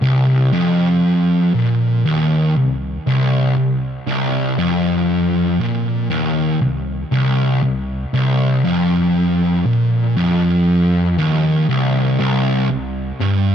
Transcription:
distorted electric guitar
0.02 C2
0.53 F2
1.54 A#2
2.06 D#2
2.56 C2
3.07 C2
3.57 C2
4.07 C2
4.58 F2
5.60 A#2
6.10 D#2
6.61 C2
7.12 C2
7.63 C2
8.14 C2
8.65 F2
9.66 A#2
10.17 F2
11.18 D#2
11.69 C2
12.20 C2
12.70 C2
13.20 G2

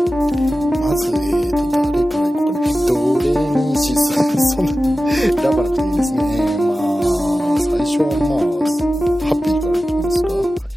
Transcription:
tine electric piano
0.12 D4
0.32 C4
0.52 D4
0.72 D#4
0.92 F4
1.13 D4
1.33 F4
1.53 D4
1.73 D4
1.94 F4
2.14 D4
2.35 D#4
2.55 D4
2.75 F4
2.95 D4
3.15 F4
3.36 D4
3.55 C4
3.76 D4
3.96 D4
4.16 D4
4.37 C4
4.57 D4
4.77 C4
4.98 D4
5.17 F4
5.38 D#4
5.57 F4
5.78 D4
5.99 C4
6.18 D4
6.39 D#4
6.59 F4
6.79 D4
6.99 F4
7.19 D4
7.40 D4
7.60 F4
7.80 D4
8.00 D#4
8.21 D4
8.41 F4
8.61 D4
8.81 D#4
9.01 F4
9.21 D4
9.42 D#4
9.63 F4
9.83 D#4
10.04 F4
10.24 G4
10.44 F4

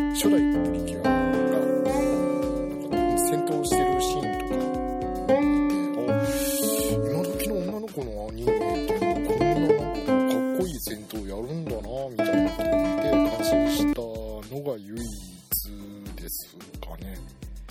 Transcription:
steel-string acoustic guitar
Already playing: G2 D4
0.24 D4
0.54 F2
1.04 E2 C4
1.33 D2 D3 F#3
1.85 D4
2.12 D2
2.91 D2 F4
3.71 D2 F#4
4.23 F#4
4.50 D2 C4
5.02 F#3
5.29 D2 D4
6.08 A2 C#4
6.62 A3
6.89 A2
7.68 D2
8.47 D2 A4
8.61 F4
8.74 D4
8.89 A4
9.02 F4
9.15 D4
9.28 D2 A4
9.41 F4
9.56 D4
9.69 A4
9.80 F4
9.94 D4
10.07 D2 C4
10.87 D2
11.66 D2
12.19 E4
12.33 D4
12.45 D2 E4
12.59 E4
12.72 D4
12.84 E4
12.98 E4
13.13 D4
13.25 D2 E4
13.39 E4
13.52 D4
13.65 E4
13.79 D4

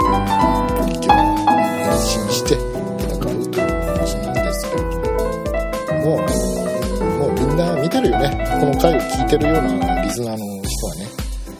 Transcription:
grand piano
0.05 G2 B5
0.12 G5
0.30 A5
0.39 E3 B3 E4 B5
0.78 E3 B3 E4
1.09 G#2 G#5
1.18 A5
1.47 E3 B3 E4 G#5
1.58 E5
1.77 E5
1.87 A2 E3 A3 E4 D5
2.08 C5
2.28 B2 B4
2.74 E3 G3 E4
3.19 B2 D#3 F#3 F#4
3.58 E2 E5
3.87 D5
3.98 E3 G3 E4 E5
4.27 F#5
4.36 E5
4.46 D5
4.64 C5
4.72 E2 B4
5.03 A4
5.15 E3 A3 E4 B4
5.25 C5
5.45 D5
5.54 E5
5.72 C5
5.88 D#2 D#5
6.18 C5
6.26 F#3 B3 A4 D#5
6.56 E5
6.66 D#5
6.74 C5
6.91 B4
7.01 E2 A4
7.29 G4
7.38 E3 B3 G4 A4
7.48 B4
7.68 D5
7.76 E5
7.95 G5
8.12 A2 F#5
8.39 E5
8.50 E3 C4 A4 F#5
8.76 G5
8.84 F#5
8.93 E5
9.11 G5
9.18 A2 F#5
9.44 E5
9.54 F#3 C4 F#4 F#5
9.81 G5
9.88 F#5
9.97 E5

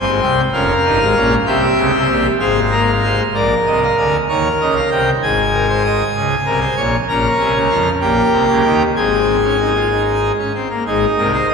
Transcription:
pipe organ
Already playing: C4 C5 G#5
0.06 G#1 G#2
0.21 C2 C3 G5
0.53 F1 F2 C#4 A#4 F5
0.84 G1 G2 D#4
1.00 G#1 G#2
1.16 A#1 A#2 C#4
1.46 C2 C3 C4 G4 E5
1.77 C#2 C#3
1.93 C2 C3
2.08 A#1 A#2
2.39 G#1 G#2 C4 G#4 F5
2.71 A#3 A#4
3.03 G#3 C5
3.34 A#1 A#2 A#4 D5
3.66 C2 C3 D#5
3.83 F5
3.97 D2 D3 G#5
4.29 D#2 D#3 A#4 C#5
4.61 C#2 C#3 D#5
4.76 F5
4.91 C2 C3 G5
5.22 G#1 G#2 G#4 G#5
5.54 A#4
5.69 C5
5.85 D#5
6.16 C#2 C#3 G#4
6.45 C2 C3 A#4
6.61 C5
6.77 A#1 A#2 C#5
7.08 A#1 A#2 C#4 A#4 A#5
7.39 C2 C3 G#5
7.54 C#2 C#3
7.70 F2 F3 F5
8.01 A#1 A#2 A#3 G4 G5
8.32 C2 C3
8.48 C#2 C#3
8.64 D#2 D#3
8.96 G#1 G#2 C4 G#4 G#5
9.44 C#4
9.60 D#4
9.76 F4
9.91 D#4
10.38 C#4
10.55 C4
10.70 A#3
10.86 G#1 G#2 D#4 G#4
11.18 C2 C3 A#4
11.33 C5
11.49 A#1 A#2 D#5

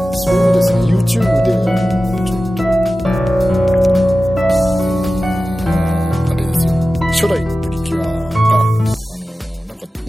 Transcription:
harp
Already playing: B1 F#2 A#3 C#4 F#4 C#5 F#5
0.26 A#1 C#5
0.73 A#2
1.20 F#3 E5
1.66 E4 F#5
2.13 F#4
2.58 E4 E5
3.05 B1 D5
3.49 F#2
3.93 F#3
4.36 D4 E5
4.79 F#4
5.22 D4 F#5
5.66 E2 G5
6.10 B2
6.55 E3
7.01 E4 B5
7.46 G4
7.92 E4
8.34 A2 C#6
8.79 A3

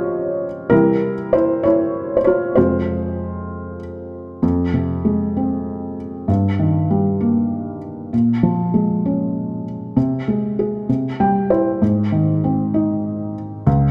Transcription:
felt piano
Already playing: C#3 F3 C4 F4 G4 C5 C#5 D#5
0.70 C3 E3 G3 E4 A#4
1.33 E4 C5
1.63 E4 C#5
2.17 C5
2.24 F4 C#5
2.55 F2 C3 G#3 F4 C5
4.42 F2
4.74 C3
5.05 G#3
5.37 C4
6.28 G2
6.59 D#3
6.91 G3
7.21 A#3
8.13 A#2
8.43 F3
8.74 G#3
9.06 C#4
9.97 C3
10.28 G#3
10.59 G#4
10.89 C3
11.20 G3 G5
11.50 E4 C5
11.82 G#2
12.12 D#3
12.44 C4
12.74 D#4
13.67 C#2

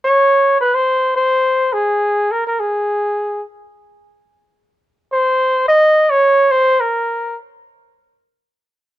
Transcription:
flugelhorn
0.05 C#5
0.61 B4
0.75 C5
1.16 C5
1.73 G#4
2.32 A#4
2.47 A#4
2.60 G#4
5.13 C5
5.68 D#5
6.10 C#5
6.51 C5
6.80 A#4

